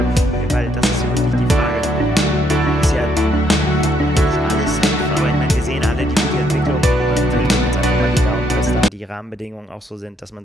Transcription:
0.00 0.15 B1 medium
0.00 1.46 B2 medium
0.00 1.46 D3 medium
0.00 8.88 F#3 medium
0.00 0.15 B3 loud
0.00 1.46 D4 medium
0.00 1.46 F#4 loud
0.17 0.32 F#1 loud
0.17 0.23 B4 loud
0.17 kick loud
0.17 closed hi-hat medium
0.33 0.48 F#1 medium
0.33 0.43 F#4 medium
0.50 0.65 B1 medium
0.50 0.60 D4 medium
0.50 kick medium
0.50 closed hi-hat medium
0.67 0.82 B1 medium
0.67 0.73 B3 medium
0.83 0.98 B1 loud
0.83 0.99 B4 medium
0.83 snare loud
0.83 closed hi-hat medium
1.00 1.15 B1 medium
1.00 1.10 F#4 medium
1.17 1.32 B1 medium
1.17 1.27 D4 medium
1.17 closed hi-hat medium
1.33 1.48 B1 medium
1.33 1.44 B3 loud
1.50 1.65 D2 loud
1.50 8.88 D3 medium
1.50 6.79 A3 medium
1.50 2.46 D4 medium
1.50 2.46 E4 medium
1.50 6.79 E4 medium
1.50 2.46 F#4 medium
1.50 6.79 F#4 medium
1.50 2.46 A4 medium
1.50 1.65 A4 medium
1.50 2.46 D5 medium
1.50 kick loud
1.50 closed hi-hat medium
1.67 1.82 D2 medium
1.67 1.77 F#4 medium
1.83 1.98 D2 medium
1.83 1.94 E4 medium
1.83 closed hi-hat medium
2.00 2.15 A1 medium
2.00 2.10 D4 loud
2.17 2.32 D2 loud
2.17 2.27 A4 medium
2.17 snare loud
2.17 closed hi-hat medium
2.33 2.48 D2 medium
2.33 2.44 F#4 medium
2.50 2.65 D2 medium
2.50 3.13 D4 medium
2.50 3.13 E4 medium
2.50 2.60 E4 medium
2.50 3.13 F#4 medium
2.50 3.13 A4 medium
2.50 3.13 D5 loud
2.50 closed hi-hat medium
2.67 2.82 D2 medium
2.67 2.82 D4 loud
2.83 2.98 D2 loud
2.83 2.89 A4 loud
2.83 kick loud
2.83 closed hi-hat medium
3.00 3.15 D2 medium
3.00 3.10 F#4 medium
3.17 3.32 D2 medium
3.17 3.25 D4 medium
3.17 3.27 E4 loud
3.17 3.25 E4 medium
3.17 3.25 F#4 medium
3.17 3.25 A4 medium
3.17 3.25 D5 medium
3.17 closed hi-hat medium
3.33 3.48 D2 medium
3.33 3.39 D4 medium
3.50 3.65 D2 loud
3.50 3.65 A4 medium
3.50 snare loud
3.50 closed hi-hat medium
3.67 3.82 D2 medium
3.67 3.77 F#4 medium
3.83 3.98 D2 medium
3.83 3.94 E4 medium
3.83 closed hi-hat medium
4.00 4.15 D2 medium
4.00 4.10 D4 loud
4.17 4.32 D2 loud
4.17 5.13 D4 medium
4.17 5.13 E4 medium
4.17 5.13 F#4 medium
4.17 5.13 A4 medium
4.17 4.27 A4 medium
4.17 5.13 E5 medium
4.17 kick loud
4.17 closed hi-hat medium
4.33 4.48 D2 medium
4.33 4.44 F#4 medium
4.50 4.65 D2 medium
4.50 4.60 E4 medium
4.50 closed hi-hat medium
4.67 4.82 A1 medium
4.67 4.82 D4 loud
4.83 4.98 D2 loud
4.83 4.89 A4 loud
4.83 snare loud
4.83 closed hi-hat medium
5.00 5.15 D2 medium
5.00 5.10 F#4 medium
5.17 5.32 D2 medium
5.17 5.25 D4 medium
5.17 5.27 E4 loud
5.17 5.25 E4 medium
5.17 5.25 F#4 medium
5.17 5.25 A4 medium
5.17 5.25 D5 medium
5.17 closed hi-hat medium
5.33 5.48 D2 medium
5.33 5.39 D4 medium
5.50 5.65 D2 medium
5.50 5.65 A4 medium
5.50 kick loud
5.50 closed hi-hat medium
5.67 5.82 D2 medium
5.67 5.77 F#4 medium
5.83 5.98 D2 medium
5.83 5.94 E4 medium
5.83 kick medium
5.83 closed hi-hat medium
6.00 6.15 D2 medium
6.00 6.10 D4 medium
6.17 6.32 D2 loud
6.17 6.27 A4 medium
6.17 snare loud
6.17 closed hi-hat medium
6.33 6.48 D2 medium
6.33 6.43 F#4 medium
6.50 6.65 D2 medium
6.50 6.60 E4 medium
6.50 closed hi-hat medium
6.67 6.82 D2 medium
6.67 6.82 D4 loud
6.83 6.98 B1 loud
6.83 8.88 B2 medium
6.83 7.79 B3 medium
6.83 7.79 D4 medium
6.83 8.88 D4 medium
6.83 7.79 F#4 medium
6.83 8.88 F#4 medium
6.83 6.89 B4 loud
6.83 7.79 B4 medium
6.83 7.79 D5 medium
6.83 kick loud
6.83 closed hi-hat medium
7.00 7.15 B1 medium
7.00 7.10 F#4 medium
7.17 7.32 B1 medium
7.17 7.27 D4 loud
7.17 closed hi-hat medium
7.33 7.48 A1 medium
7.33 7.39 B3 medium
7.50 7.65 B1 medium
7.50 7.65 B4 medium
7.50 snare loud
7.50 closed hi-hat medium
7.67 7.82 B1 medium
7.67 7.77 F#4 medium
7.83 7.98 B1 medium
7.83 8.46 B3 medium
7.83 8.46 D4 medium
7.83 7.93 D4 medium
7.83 8.46 F#4 medium
7.83 8.46 B4 medium
7.83 8.46 D5 loud
7.83 closed hi-hat medium
8.00 8.15 B1 medium
8.00 8.10 B3 loud
8.17 8.32 B1 loud
8.17 8.27 B4 medium
8.17 kick loud
8.17 closed hi-hat medium
8.33 8.48 B1 medium
8.33 8.44 F#4 medium
8.50 8.65 B1 medium
8.50 8.58 B3 medium
8.50 8.58 D4 medium
8.50 8.60 D4 medium
8.50 8.58 F#4 medium
8.50 8.58 B4 medium
8.50 8.58 D5 medium
8.50 closed hi-hat medium
8.67 8.82 B1 medium
8.67 8.82 B3 medium
8.83 8.88 B1 loud
8.83 8.88 B4 loud
8.83 snare loud
8.83 closed hi-hat medium

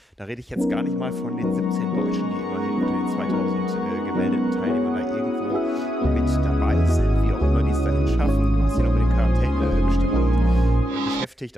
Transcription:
0.56 1.40 F#3 medium
0.56 4.64 G#3 medium
0.56 1.41 B3 medium
0.56 8.05 B3 medium
0.56 1.42 C#4 medium
0.56 8.05 F#5 medium
0.56 4.64 A#5 medium
0.56 4.64 C#6 medium
0.60 1.42 D#4 medium
0.60 1.43 A#4 loud
1.42 1.51 F#3 medium
1.42 1.51 B3 medium
1.42 1.51 C#4 medium
1.42 1.52 D#4 medium
1.42 1.52 A#4 loud
1.92 2.76 F#3 medium
1.92 2.78 B3 medium
1.92 2.78 C#4 medium
1.92 2.79 D#4 medium
1.98 2.80 G#4 medium
2.77 3.27 F#3 medium
2.77 3.29 B3 medium
2.77 3.29 C#4 medium
2.81 3.30 D#4 medium
2.81 3.31 B4 loud
3.29 4.13 F#3 medium
3.29 4.14 B3 medium
3.29 4.15 C#4 medium
3.29 4.15 D#4 medium
3.34 4.16 A#4 loud
4.15 4.23 F#3 medium
4.15 4.24 B3 medium
4.15 4.24 C#4 medium
4.15 4.24 D#4 medium
4.15 4.25 A#4 loud
4.65 5.49 B3 medium
4.65 8.05 C#4 medium
4.65 5.50 E4 medium
4.65 8.05 E4 medium
4.65 5.51 F#4 medium
4.65 11.25 D#6 medium
4.69 5.52 G#4 medium
4.69 5.52 C#5 medium
5.50 6.00 B3 medium
5.50 6.01 E4 medium
5.50 6.02 F#4 medium
5.50 6.03 G#4 medium
5.55 6.03 E5 loud
6.01 6.71 C#2 medium
6.01 6.86 B3 medium
6.01 6.87 E4 medium
6.01 6.87 F#4 medium
6.01 6.88 G#4 medium
6.07 6.89 D#5 loud
6.72 6.97 E2 medium
6.88 6.96 B3 medium
6.88 6.97 E4 medium
6.88 6.97 F#4 medium
6.88 6.97 G#4 medium
6.88 6.98 D#5 loud
6.98 7.31 G#1 medium
7.37 8.07 C#2 loud
7.37 8.06 B3 medium
7.37 8.07 E4 medium
7.37 8.08 F#4 medium
7.42 8.08 G#4 medium
7.42 8.09 C#5 medium
8.09 8.24 A#1 medium
8.09 11.25 C#4 medium
8.09 11.25 G#5 medium
8.09 11.25 C6 medium
8.23 8.67 G#1 medium
8.23 8.73 G#3 medium
8.23 8.74 C#4 medium
8.23 8.75 D#4 medium
8.27 8.76 F4 medium
8.27 8.76 C#5 loud
8.74 9.44 A#1 medium
8.74 9.59 G#3 medium
8.74 9.59 C#4 medium
8.74 9.60 D#4 medium
8.74 9.61 F4 medium
8.79 9.61 C5 loud
9.45 9.70 C#2 medium
9.60 9.69 G#3 medium
9.60 9.69 C#4 medium
9.60 9.70 D#4 medium
9.60 9.70 F4 medium
9.60 9.70 C5 loud
9.71 10.04 F1 loud
10.10 10.80 A#1 medium
10.10 10.95 G#3 medium
10.10 10.96 C#4 medium
10.10 10.96 D#4 medium
10.10 10.97 F4 medium
10.16 10.98 A#4 medium
10.81 reverse cymbal medium

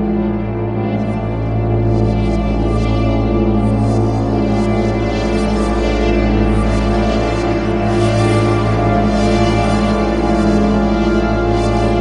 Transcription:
0.00 12.00 A1 medium
0.00 12.00 A2 medium
0.00 12.00 G#3 medium
0.00 12.00 D4 medium
0.00 12.00 F4 medium
0.00 12.00 G#4 medium
0.00 12.00 D5 medium
0.00 12.00 F5 medium

